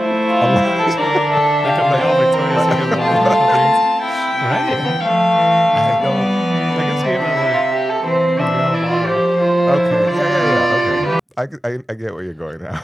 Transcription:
Already playing: A3 E4 C5
0.28 F4
0.45 G3
0.62 F3 G4
0.79 E3 A4
0.96 D3 D4 A#4 D5
1.30 A4 E5
1.64 G4 F5
1.82 F4
1.98 E3 C4 C5 G5
2.33 A#4
2.51 A4
2.69 G4
3.00 F3 A3 F4 A5
3.07 G5
3.15 G3 A5
3.34 A3
3.51 A#3
3.67 C4
3.84 C4
4.01 C4 E4 G5
4.35 C3
4.51 D4
4.67 D3 C4
4.84 E3 B3
5.00 F3 A3 F5
5.34 E3
5.67 D3
5.84 C3
6.01 G3 B3 D5
6.34 F3
6.51 E3
6.69 D3
7.02 C3 C4 E5
7.20 D4
7.36 E4
7.53 F4
7.72 G4
7.89 A4
8.04 E3 C4 C5
8.38 D4 E5
8.72 E4 D5
8.90 F4
9.05 F3 G4 C5
9.40 F4
9.74 E4
9.91 D4
10.06 D3 F4 D5
10.40 B2
10.73 C3
10.90 D3
11.06 E3 G4 B4

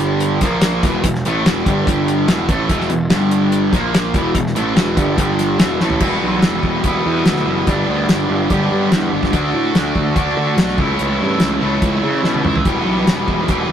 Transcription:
Already playing: G1 G2 D3 G3
0.20 closed hi-hat
0.41 A#1 A#2 F3 A#3, kick, snare, closed hi-hat
0.61 snare, closed hi-hat
0.83 E1 E2 B2 E3, kick, closed hi-hat
1.03 E1 E2 B2, kick, closed hi-hat
1.15 snare
1.25 A1 A2 E3 A3, closed hi-hat
1.45 E1 E2 B2 E3, snare, closed hi-hat
1.66 G1 G2 D3 G3, kick, closed hi-hat
1.87 G1 G2 D3 G3, kick, closed hi-hat
2.08 closed hi-hat
2.28 E1 E2 B2 E3, snare, closed hi-hat
2.48 A1 A2 E3 A3, kick, closed hi-hat
2.69 E1 E2 B2 E3, kick, closed hi-hat
2.80 snare
2.90 E1 E2 B2, closed hi-hat
3.10 G1 G2 D3 G3, snare, closed hi-hat
3.31 closed hi-hat
3.52 closed hi-hat
3.71 A#1 A#2 F3 A#3, kick, snare, closed hi-hat
3.94 snare, closed hi-hat
4.14 E1 E2 B2 E3, kick, closed hi-hat
4.34 E1 E2 B2, kick, closed hi-hat
4.46 snare
4.55 A1 A2 E3 A3, closed hi-hat
4.76 E1 E2 B2 E3, snare, closed hi-hat
4.96 G1 G2 D3 G3, kick, closed hi-hat
5.16 G1 G2 D3 G3, kick, closed hi-hat
5.39 snare, closed hi-hat
5.59 E1 E2 B2 E3, snare, closed hi-hat
5.80 A1 A2 E3 A3, snare
5.90 floor tom
6.00 E1 E2 B2 E3 G3 B3 E4, kick, crash
6.23 B1
6.42 E1, snare, closed hi-hat
6.63 E1, kick
6.84 E1 E2 B2 E3 G3 B3 E4, kick, closed hi-hat
7.06 E2
7.26 D2, snare, closed hi-hat
7.36 snare
7.47 F#1
7.66 G1 G2 D3 G3 B3 D4 G4, kick, closed hi-hat
7.89 D2
8.09 G1, snare, closed hi-hat
8.29 G1
8.50 G1 G2 D3 G3 B3 D4 G4, kick, closed hi-hat
8.71 G2
8.92 E2, snare, closed hi-hat
9.13 G1
9.23 kick, snare
9.32 D2 D3 A3 D4 F#4, kick, closed hi-hat
9.54 A2
9.74 D2, snare, closed hi-hat
9.95 D2, kick
10.15 D2 D3 A3 D4 F#4, kick, closed hi-hat
10.36 D3
10.57 B1, snare, closed hi-hat
10.68 snare
10.78 C#2 C#3 E3 A3 C#4 E4, kick
10.99 C#2, closed hi-hat
11.21 G2
11.40 C#2, snare, closed hi-hat
11.61 C#2 C#3 E3 A3 C#4 E4
11.82 C#2, kick, closed hi-hat
12.04 C#3
12.24 B2, snare
12.34 high tom
12.44 C#2, mid tom
12.56 floor tom
12.65 E1 E2 B2 E3 G3 B3 G4, kick, closed hi-hat
12.86 B1
13.07 E1, snare, closed hi-hat
13.27 E1, kick
13.48 E1 E2 B2 E3 G3 B3 G4, kick, closed hi-hat
13.69 E2

